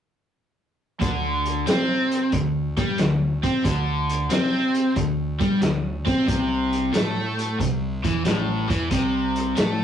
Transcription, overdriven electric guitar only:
1.01 D3
1.67 C4
2.33 D3
2.78 G3
2.99 D3
3.44 C4
3.64 D3
4.31 C4
4.96 D3
5.40 G3
5.61 D3
6.06 C4
6.27 C3
6.93 A3
7.59 C3
8.04 E3
8.25 A2
8.69 E3
8.90 C3
9.57 A3

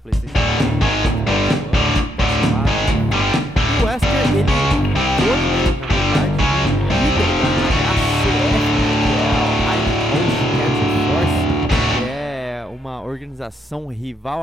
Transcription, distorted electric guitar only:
0.35 D2 A2 D3
0.59 D2 A2
0.81 G#2 D#3 G#3
1.05 D2 A2
1.27 G2 D3 G3
1.51 muted distorted electric guitar stroke
1.74 D2 A2 D3
2.19 D2 A2 D3
2.43 D2 A2
2.67 G#2 D#3 G#3
2.89 D2 A2
3.12 G2 D3 G3
3.34 muted distorted electric guitar stroke
3.56 D2 A2 D3
4.02 G2 D3 G3
4.26 G2 D3
4.48 C#3 G#3 C#4
4.72 G2 D3
4.95 C3 G3 C4
5.18 F2 C3 F3
5.90 G2 D3 G3
6.14 G2 D3
6.39 C#3 G#3 C#4
6.65 G2 D3
6.90 C3 G3 C4
7.17 F2 C3 F3
7.69 D2 A2 D3 A3
7.73 F#4
11.70 D2 A2 D3 A3 F#4

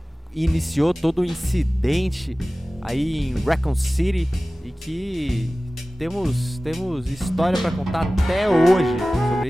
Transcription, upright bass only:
0.47 E2
1.43 B1
1.92 C2
2.40 F1
3.18 F#1
3.36 C2
4.33 E2
5.28 B2
6.24 B2
7.05 C3
7.21 F#2
8.01 F#2
8.18 E2
8.96 muted upright bass stroke
9.13 B2

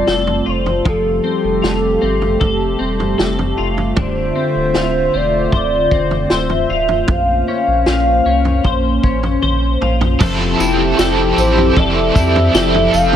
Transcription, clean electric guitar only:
Already playing: F3 C4 F4
0.08 A4
0.46 F4
0.85 F3
1.24 C4
1.62 F4
2.02 C4
2.41 A4
2.79 C4
3.18 A4
3.58 F4
3.97 D3
4.36 C4
4.75 F4
5.14 C4
5.53 C5
5.92 C4
6.31 C5
6.70 F4
7.48 C#4
7.87 F4
8.26 C#4
8.65 C5
9.04 C#4
9.42 C5
9.81 F4
10.20 F3 A4
10.60 E4
10.99 A4
11.38 E4
11.77 A4
12.16 E4
12.55 A4

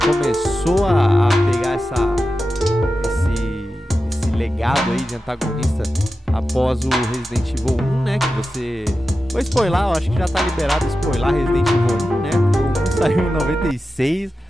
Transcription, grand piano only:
0.02 F4
0.24 A4
0.45 G4
0.67 G4
0.88 F4
1.10 F4
1.31 F4
1.75 G4
1.96 F4
2.18 G4
2.39 A#4
2.61 A4
2.82 A#4
3.04 A#4
10.81 G4
11.03 G4
11.25 F4
11.46 F4
11.67 F4
12.11 G4
12.32 F4
12.54 G4
12.75 A#4
12.97 A4
13.18 A#4
13.40 A#4

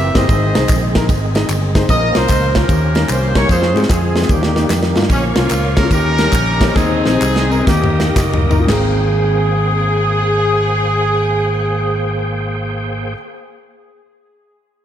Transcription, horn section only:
Already playing: E4 G4 A#4 E5
0.16 G#4 C5 D#5
1.90 A#4 D#5
2.16 F4 C5
2.56 C#4 G4 A#4
3.10 C5
3.36 C#5
3.50 F4 G#4 C5
3.90 C4 F4 G#4
4.31 A#3 D#4 G4
5.11 F3 A#3 C#4
5.37 A#3 C#4 F4
5.77 A#4
5.92 C#4 G4 A#4
6.75 C4 D#4 G#4
7.66 A#3 D#4 G4
8.68 G#4

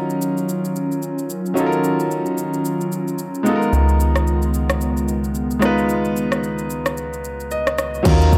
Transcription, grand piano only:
Already playing: F#3 C#4 D#4 F4 A#4
1.54 F#3 C#4 D#4
1.58 F4 A4
1.66 A#4
3.43 G#3 B3 D#4
3.48 F4 A4
3.56 A#4
5.59 G#3 B3 D#4
5.64 F4 B4
7.51 D#5
8.03 F#3 C#4 D#4
8.07 F4 A#4

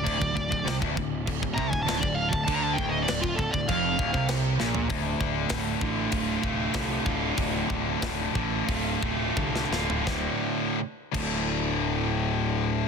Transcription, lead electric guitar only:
Already playing: D5
1.54 A#5
1.70 G#5
1.83 A5
1.98 D5
2.15 F5
2.29 A5
2.45 A5
2.56 A#5
2.64 A5
2.73 G5
2.89 D#5
3.03 D5
3.21 F4
3.35 A4
3.51 D5
3.68 F5

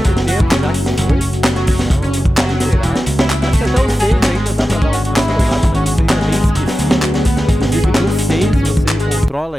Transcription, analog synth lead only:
0.05 F#3
0.28 F#4
0.40 E3
0.51 C#4
0.63 F#3
0.98 F#3
1.10 C#4
1.56 F#3
1.67 F#3
2.02 C#4
2.37 F#3
2.84 E3
3.19 E4
3.42 E4
3.53 A3
3.65 F#3
3.77 G#3
4.00 G#4
4.12 F#3
4.23 C#4
4.35 G#3
4.70 G#3
4.82 C#4
5.28 G#3
5.40 G#3
5.75 C#4
6.10 G#3
6.56 F#3
7.14 F#3
7.26 B3
7.49 G#3
7.72 G#4
7.84 F#3
7.95 C#4
8.07 G#3
8.42 G#3
8.54 C#4
9.00 G#3
9.12 G#3

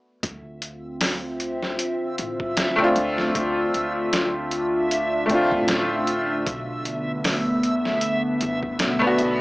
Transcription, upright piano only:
Already playing: A3 B3 D4 F#4
2.76 A3 C4
2.81 D4 F4
5.26 A3 C4
5.31 D4 F4
8.99 A3 B3
9.04 D4 F#4

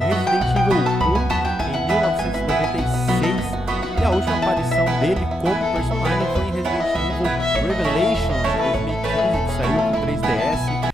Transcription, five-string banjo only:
Already playing: B3 A4
0.11 F#4
0.26 B3
0.41 F#4
0.56 B3
0.71 F#4
0.86 A4
1.01 B3
1.15 F#4
1.30 B3
1.45 F#4
1.60 E4
1.75 E4
1.89 B3
2.04 E4
2.19 E3
2.34 E4
2.49 B3
2.64 E4
2.79 F#4
2.94 B3
3.08 F#4
3.23 A4
3.38 B3
3.53 F#4
3.68 B3
3.83 F#4
3.97 B3
4.12 E4
4.27 B3
4.42 E4
4.57 B3
4.72 E4
4.87 B3
5.01 E4
5.16 B3
5.31 E4
5.46 E4
5.61 E4
5.76 E4
5.91 E4
6.05 B3
6.20 E4
6.35 E4
6.65 E4
6.80 E4
6.95 B3
7.10 E4
7.25 E4
7.40 E4
7.55 E4
7.70 A3
7.84 C#4
7.99 E4
8.15 A3
8.29 C#4
8.44 E4
8.59 A4
8.74 E4
8.89 A3
9.04 C#4
9.19 E4
9.34 A3
9.49 C#4
9.63 E4
9.79 A4
9.93 E4
10.08 E4
10.23 B3
10.38 E4
10.53 E4
10.68 B3
10.83 E4

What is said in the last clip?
Resident Evil 1 em 1996 e a última aparição dele como personagem foi em Resident Evil Revelations de 2015, que saiu pro 3DS.